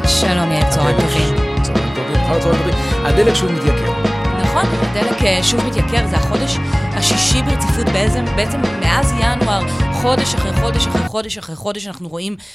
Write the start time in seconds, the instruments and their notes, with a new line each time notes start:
0.04 fingered electric bass D#2, clean electric guitar G#3 F4, overdriven electric guitar G#3 D#4 F4, french horn C#4, lead electric guitar C#5, kick, closed hi-hat
0.23 overdriven electric guitar F3 G#3 D#4 F4, clean electric guitar C#4 F#4, snare, closed hi-hat
0.41 overdriven electric guitar G#3 D#4 F4, clean electric guitar C4 G#4, closed hi-hat
0.61 fingered electric bass C#2, overdriven electric guitar C#3 F3 G#3 D#4 F4, clean electric guitar C#4 G#4, french horn C#4, lead electric guitar C#5, kick, closed hi-hat
0.80 overdriven electric guitar G#3 D#4 F4, clean electric guitar C#4 A#4, closed hi-hat
0.91 fingered electric bass C2
0.99 overdriven electric guitar F3 G#3 D#4, french horn G#3, clean electric guitar C#4 G#4, lead electric guitar G#4, snare, closed hi-hat
1.03 overdriven electric guitar F4
1.18 clean electric guitar A#3 F#4, overdriven electric guitar D#4 F4, kick, closed hi-hat
1.22 overdriven electric guitar G#3
1.37 overdriven electric guitar C#3 F3 G#3 D#4 F4, clean electric guitar C#4 G#4, kick, closed hi-hat
1.57 fingered electric bass C#2, overdriven electric guitar G#3 D#4 F4, kick, closed hi-hat
1.75 overdriven electric guitar F3 G#3 D#4 F4, french horn G#3, lead electric guitar G#4, snare, closed hi-hat
1.94 overdriven electric guitar G#3 D#4 F4, clean electric guitar C#4 A#4, closed hi-hat
2.14 fingered electric bass A#1, overdriven electric guitar A#2 F3 G#3 C#4 F4, french horn C4, clean electric guitar C#4 G#4, lead electric guitar C5, kick, closed hi-hat
2.32 overdriven electric guitar G#3 C#4 F4, french horn C#4, clean electric guitar C#4 A#4, lead electric guitar C#5, closed hi-hat
2.43 fingered electric bass C#2
2.52 overdriven electric guitar F3 G#3 C#4 F4, clean electric guitar C#4 G#4, snare, closed hi-hat
2.71 overdriven electric guitar G#3 C#4 F4, french horn C4, lead electric guitar C5, kick, closed hi-hat
2.90 overdriven electric guitar A#2 F3 G#3 C#4 F4, french horn A#3, clean electric guitar A#3 F#4, lead electric guitar A#4, kick, closed hi-hat
3.10 fingered electric bass C2, clean electric guitar G#3 F4, overdriven electric guitar G#3 C#4 F4, kick, closed hi-hat
3.29 overdriven electric guitar F3 G#3 C#4 F4, clean electric guitar A#3 F#4, snare, closed hi-hat
3.48 overdriven electric guitar G#3 C#4 F4, clean electric guitar C4 G#4, closed hi-hat
3.67 fingered electric bass A#1, overdriven electric guitar A#2 F3 G#3 C#4 F4, clean electric guitar C#4 G#4, kick, closed hi-hat
3.87 overdriven electric guitar G#3 C#4 F4, clean electric guitar C#4 A#4, closed hi-hat
3.96 fingered electric bass G#1
4.05 overdriven electric guitar F3 G#3 C#4, clean electric guitar C#4 G#4, snare, closed hi-hat
4.09 overdriven electric guitar F4
4.24 overdriven electric guitar G#3 C#4 F4, clean electric guitar A#3 F#4, kick, closed hi-hat
4.44 overdriven electric guitar A#2 F3 G#3 C#4 F4, clean electric guitar C#4 G#4, kick, snare
4.61 fingered electric bass A#1, overdriven electric guitar G#3 C#4 F4, snare
4.72 snare
4.81 overdriven electric guitar F3 G#3 C#4 F4, snare
5.00 overdriven electric guitar G#3 C#4 F4, clean electric guitar C#4 A#4, snare
5.11 snare
5.19 fingered electric bass G#1, overdriven electric guitar G#2 C#3 F#3 C#4 D#4 G#4, clean electric guitar C#4 G#4, kick, closed hi-hat
5.38 overdriven electric guitar F#3 C#4 D#4 G#4, clean electric guitar A#3 F#4, closed hi-hat
5.58 overdriven electric guitar F#3 C#4 D#4 G#4, clean electric guitar C#4 A#4, snare, closed hi-hat
5.77 fingered electric bass D#2, overdriven electric guitar F#3 C#4 D#4 G#4, clean electric guitar D#4 C5, kick, closed hi-hat
5.96 fingered electric bass D#2, overdriven electric guitar G#2 C#3 F#3 C#4 D#4 G#4, clean electric guitar F#4 C#5, kick, closed hi-hat
6.15 fingered electric bass C#2, overdriven electric guitar F#3 C#4 D#4 G#4, clean electric guitar F4 C#5, kick, closed hi-hat
6.34 fingered electric bass A#1, overdriven electric guitar F#3 C#4 D#4 G#4, snare, closed hi-hat
6.53 fingered electric bass F#1, overdriven electric guitar F#3 C#4 D#4 G#4, clean electric guitar C#4 A#4, closed hi-hat
6.72 fingered electric bass G#1, overdriven electric guitar G#2 C#3 F#3 C#4 D#4 G#4, clean electric guitar C#4 G#4, kick, closed hi-hat
6.91 overdriven electric guitar F#3 C#4 D#4 G#4, clean electric guitar G#3 F4, closed hi-hat
7.11 overdriven electric guitar F#3 C#4 D#4 G#4, clean electric guitar C#4 F#4, snare, closed hi-hat
7.31 fingered electric bass C#2, overdriven electric guitar F#3 C#4 D#4 G#4, clean electric guitar C4 G#4, kick, closed hi-hat
7.49 fingered electric bass D#2, overdriven electric guitar G#2 C#3 F#3 C#4 D#4 G#4, clean electric guitar C#4 A#4, kick, closed hi-hat
7.69 fingered electric bass D#2, overdriven electric guitar F#3 C#4 D#4 G#4, clean electric guitar C4 G#4, kick, closed hi-hat
7.87 fingered electric bass C#2, overdriven electric guitar F#3 C#4 D#4, clean electric guitar A#3 F4, snare, closed hi-hat
7.92 overdriven electric guitar G#4
8.07 fingered electric bass F#1, overdriven electric guitar A#3 C#4 F4, kick, closed hi-hat
8.26 overdriven electric guitar F#3 A#3 C#4 F4, clean electric guitar C#4 A#4, closed hi-hat
8.45 clean electric guitar G#3 F4, overdriven electric guitar A#3 C#4 F4, closed hi-hat
8.64 overdriven electric guitar F#3 A#3 C#4 F4, clean electric guitar C#4 G#4, snare, closed hi-hat
8.83 fingered electric bass A#1, overdriven electric guitar A#3 C#4 F4, clean electric guitar C#4 A#4, kick, closed hi-hat
9.02 fingered electric bass C#2, overdriven electric guitar F#3 A#3 C#4 F4, clean electric guitar F4 C#5, kick, closed hi-hat
9.21 fingered electric bass C#2, overdriven electric guitar A#3 C#4 F4, clean electric guitar F4 C#5, kick, closed hi-hat
9.41 fingered electric bass A#1, overdriven electric guitar F#3 A#3 C#4 F4, snare, closed hi-hat
9.60 fingered electric bass F1, overdriven electric guitar A#3 C#4 F4, clean electric guitar D#4 C5, closed hi-hat
9.78 fingered electric bass F#1, overdriven electric guitar F#3 A#3 C#4 F4, clean electric guitar C#4 A#4, kick, closed hi-hat
9.98 clean electric guitar A#3 F#4, overdriven electric guitar A#3 C#4 F4, closed hi-hat
10.17 overdriven electric guitar F#3 A#3 C#4 F4, clean electric guitar C#4 A#4, snare, closed hi-hat
10.35 fingered electric bass F1, overdriven electric guitar A#3 C#4 F4, clean electric guitar D#4 C5, kick, closed hi-hat
10.55 fingered electric bass C#2, overdriven electric guitar F#3 A#3 C#4 F4, clean electric guitar F4 C#5, kick, closed hi-hat
10.75 fingered electric bass F2, overdriven electric guitar A#3 C#4 F4, clean electric guitar C#4 A#4, kick, closed hi-hat
10.94 fingered electric bass F2, overdriven electric guitar F#3 A#3 C#4 F4, clean electric guitar A#3 F#4, snare, closed hi-hat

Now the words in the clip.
שלום יאיר, צהריים טובים. צהריים טובים, אחר צהריים טובים. הדלק שוב מתייקר. נכון, הדלק אה, שוב מתייקר, זה החודש השישי ברציפות, בעצם, בעצם מאז ינואר, חודש אחרי חודש אחרי חודש אחרי חודש, אנחנו רואים